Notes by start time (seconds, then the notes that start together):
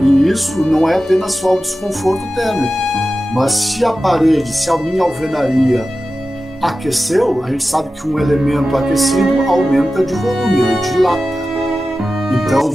Already playing: A3
0.00 F#2 D5
0.48 D4
0.95 F#4 A4
1.43 F#3
1.94 G2 A#3 G#5
2.45 E4 A#4
2.94 G#2 G#3
3.45 D#4 G#4 F#5
3.96 C#2 E5
4.51 C#4
5.03 A3 E4 G#4
5.56 G#2 B3
6.09 C#4
6.61 G#2 B3
7.15 A3 E4 G#4
7.67 G#3 C#4
8.17 C#2 C#4 C#5
8.64 C#4 E4 G#4
9.10 C#4 E4 G#4
9.61 C#4 E4 G#4
10.12 G#2 F#4 F#5
10.62 C#4 E4 G#4
11.08 C#4 E4 G#4 E5
11.55 C#4 E4 G#4
11.99 G#2 D#4 D#5
12.45 C4 F#4 A4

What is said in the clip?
E isso não é apenas só o desconforto térmico, mas se a parede, se a minha alvenaria aqueceu, a gente sabe que um elemento aquecido aumenta de volume, ele dilata. Então Sim.